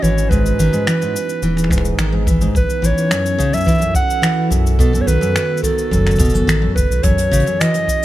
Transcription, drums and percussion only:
0.04 cabasa
0.18 cabasa
0.31 kick, cabasa
0.46 cabasa
0.60 cabasa
0.73 cabasa
0.87 finger snap, cabasa
1.02 cabasa
1.16 cabasa
1.29 cabasa
1.43 cabasa
1.57 finger snap, cabasa
1.64 finger snap
1.71 finger snap, kick, cabasa
1.78 finger snap
1.85 cabasa
1.99 finger snap, cabasa
2.27 kick, cabasa
2.41 cabasa
2.55 kick, cabasa
2.70 cabasa
2.84 cabasa
2.98 cabasa
3.11 finger snap, cabasa
3.26 cabasa
3.40 kick, cabasa
3.54 cabasa
3.57 cabasa
3.60 cabasa
3.64 kick, cabasa
3.68 cabasa
3.71 cabasa
3.75 cabasa
3.78 cabasa
3.82 cabasa
3.95 kick, cabasa
4.10 cabasa
4.23 finger snap, cabasa
4.52 cabasa
4.67 cabasa
4.79 kick, cabasa
4.95 cabasa
5.08 cabasa
5.23 cabasa
5.36 finger snap, cabasa
5.57 cabasa
5.63 kick, cabasa
5.78 cabasa
5.91 kick, cabasa
6.06 finger snap, cabasa
6.11 cabasa
6.16 kick, cabasa
6.19 cabasa
6.29 cabasa
6.35 cabasa
6.49 finger snap, cabasa
6.76 kick, cabasa
6.92 cabasa
7.03 kick, closed hi-hat, cabasa
7.18 closed hi-hat, cabasa
7.33 cabasa
7.40 closed hi-hat
7.47 cabasa
7.61 finger snap, closed hi-hat, cabasa
7.74 closed hi-hat, cabasa
7.88 kick, cabasa

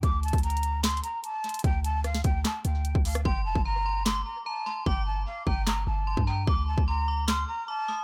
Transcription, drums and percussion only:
0.03 kick, closed hi-hat
0.23 closed hi-hat
0.28 closed hi-hat
0.33 kick, closed hi-hat
0.38 closed hi-hat
0.43 closed hi-hat
0.50 closed hi-hat
0.57 closed hi-hat
0.63 closed hi-hat
0.84 snare, clap, closed hi-hat
0.90 closed hi-hat
0.97 closed hi-hat
1.04 closed hi-hat
1.24 closed hi-hat
1.44 closed hi-hat
1.49 closed hi-hat
1.54 closed hi-hat
1.59 closed hi-hat
1.64 kick, closed hi-hat
1.84 closed hi-hat
2.04 cross-stick, closed hi-hat
2.15 snare
2.24 kick, closed hi-hat
2.45 snare, clap, closed hi-hat
2.65 closed hi-hat
2.85 closed hi-hat
2.95 kick
3.05 closed hi-hat, open hi-hat
3.15 cross-stick, closed hi-hat
3.25 kick
3.55 kick
4.06 snare, clap
4.86 kick
5.47 kick
5.67 snare, clap
6.17 kick
6.47 kick
6.78 kick
7.28 snare, clap

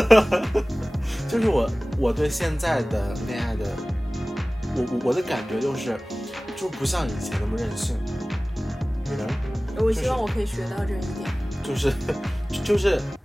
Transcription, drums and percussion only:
0.20 open hi-hat, shaker
0.34 closed hi-hat, shaker
0.45 kick, clap, closed hi-hat, shaker
0.58 closed hi-hat
0.70 open hi-hat, shaker
0.83 closed hi-hat, shaker
0.94 kick, closed hi-hat, shaker
1.08 closed hi-hat
1.19 open hi-hat, shaker
1.32 closed hi-hat, shaker
1.43 kick, clap, closed hi-hat, shaker
1.57 clap, closed hi-hat
1.68 kick, open hi-hat, shaker
1.81 cross-stick, closed hi-hat, shaker
1.93 kick, closed hi-hat, shaker
2.17 kick, open hi-hat, shaker
2.31 closed hi-hat, shaker
2.42 kick, clap, closed hi-hat, shaker
2.55 closed hi-hat
2.66 open hi-hat, shaker
2.80 closed hi-hat, shaker
2.91 kick, closed hi-hat, shaker
3.04 closed hi-hat
3.15 open hi-hat, shaker
3.29 closed hi-hat, shaker
3.40 kick, clap, closed hi-hat, shaker
3.53 closed hi-hat
3.65 open hi-hat, shaker
3.78 cross-stick, closed hi-hat, shaker
3.89 kick, closed hi-hat, shaker
4.14 open hi-hat, shaker
4.27 closed hi-hat, shaker
4.38 kick, clap, closed hi-hat, shaker
4.52 closed hi-hat
4.63 open hi-hat, shaker
4.76 closed hi-hat, shaker
4.87 closed hi-hat, shaker
5.01 cross-stick, closed hi-hat
5.12 open hi-hat, shaker
5.25 closed hi-hat, shaker
5.37 clap, closed hi-hat, shaker
5.50 clap, closed hi-hat
5.61 open hi-hat, shaker
5.75 cross-stick, closed hi-hat, shaker
5.86 closed hi-hat, shaker
5.99 closed hi-hat
6.10 open hi-hat, shaker
6.24 closed hi-hat, shaker
6.35 clap, closed hi-hat, shaker
6.48 snare, closed hi-hat
6.60 open hi-hat, shaker
6.73 snare, closed hi-hat, shaker
6.84 kick, closed hi-hat, shaker
6.97 closed hi-hat
7.09 open hi-hat, shaker
7.22 closed hi-hat, shaker
7.33 kick, clap, closed hi-hat, shaker
7.46 closed hi-hat
7.58 open hi-hat, shaker
7.71 cross-stick, closed hi-hat, shaker
7.82 kick, closed hi-hat, shaker
8.07 open hi-hat, shaker
8.20 closed hi-hat, shaker
8.32 kick, clap, closed hi-hat, shaker
8.45 closed hi-hat
8.56 open hi-hat, shaker
8.70 closed hi-hat, shaker
8.81 kick, closed hi-hat, shaker
8.94 closed hi-hat
9.06 open hi-hat, shaker
9.19 closed hi-hat, shaker
9.30 kick, clap, closed hi-hat, shaker
9.44 clap, closed hi-hat
9.55 kick, open hi-hat, shaker
9.68 cross-stick, closed hi-hat, shaker
9.79 kick, closed hi-hat, shaker
10.04 kick, open hi-hat, shaker
10.17 closed hi-hat, shaker
10.29 kick, clap, closed hi-hat, shaker
10.42 closed hi-hat
10.53 open hi-hat, shaker
10.67 closed hi-hat, shaker
10.78 kick, closed hi-hat, shaker
10.91 closed hi-hat
11.02 open hi-hat, shaker
11.16 closed hi-hat, shaker
11.27 kick, clap, closed hi-hat, shaker
11.40 closed hi-hat
11.51 open hi-hat, shaker
11.65 cross-stick, closed hi-hat, shaker
11.76 kick, closed hi-hat, shaker
12.01 open hi-hat, shaker
12.14 closed hi-hat, shaker
12.25 kick, clap, closed hi-hat, shaker
12.39 closed hi-hat
12.50 open hi-hat, shaker
12.63 closed hi-hat, shaker
12.74 kick, closed hi-hat, shaker
12.88 cross-stick, closed hi-hat
12.99 open hi-hat, shaker
13.12 closed hi-hat, shaker

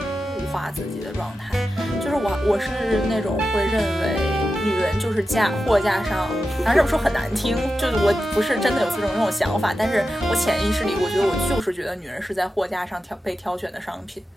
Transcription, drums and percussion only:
0.01 ride
0.39 ride
0.76 hi-hat pedal, ride
1.01 ride
1.14 ride
1.52 hi-hat pedal, ride
1.78 snare, ride
1.91 hi-hat pedal
2.28 ride
2.66 hi-hat pedal, ride
2.91 snare, ride
3.04 snare, ride
3.29 kick
3.41 ride
3.67 snare
3.79 hi-hat pedal, ride
4.04 ride
4.17 hi-hat pedal, ride
4.41 ride
4.54 ride
4.67 snare
4.79 snare, ride
4.92 hi-hat pedal
5.16 ride
5.29 hi-hat pedal
5.42 floor tom
5.55 floor tom
5.68 kick, crash
6.05 hi-hat pedal, ride
6.30 ride
6.43 hi-hat pedal, ride
6.68 snare, ride
7.06 snare
7.19 ride
7.31 snare
7.44 snare
7.56 hi-hat pedal, ride
7.81 ride
7.94 ride
8.32 hi-hat pedal, ride
8.57 ride
8.70 hi-hat pedal, ride
8.94 ride
9.07 ride
9.45 hi-hat pedal, ride
9.83 ride
10.07 ride
10.21 ride
10.59 hi-hat pedal, ride
10.83 ride
10.96 hi-hat pedal, ride
11.21 snare, ride
11.33 ride

